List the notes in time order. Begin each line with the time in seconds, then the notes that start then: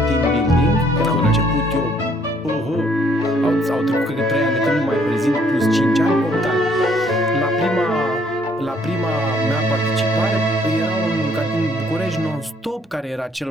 Already playing: D2 D3 B4 E5
0.00 D4
0.24 D4 F#4 B4 D5 F#5
0.48 E1 E2 E3 B4 G#5
0.73 D4 A5
0.98 D4 E4 B4 D5 B5
1.22 A1 A2 C#5 A5
1.49 A3
1.74 C#4 E4 A4 C#5
1.99 E2 E4 E5
2.24 A4 D5
2.48 E4 A4 C#5
2.73 A2 A3 C#4 E4
2.98 A3
3.22 E4 G#4 C#5 E5 A5
3.46 E3 A4
3.71 C#5
3.93 E4 B4 C#5 E5 A5
4.18 A2 A3 E4 C#5
4.42 B3
4.65 E4 B4 D5 E5 B5
4.89 A3 D4 G#4 B4
5.13 D5
5.36 E4 D5 E5 B5
5.60 A2 A3 C#4 E4
5.85 A3
6.08 G4 C#5 G5 A5
6.32 E3 F#4 A4
6.58 C#5
6.83 G4 B4 C#5 G5 A5
7.08 A2 A3 F4 C#5
7.35 A3
7.61 F4 B4 D5 F5 A5
7.88 A3 F4 A4
8.17 D5
8.45 F4 D5 F5 A5
8.73 A2 E4 A4 C#5 E5
8.82 A3
8.89 C#4
8.96 E4
9.03 C#5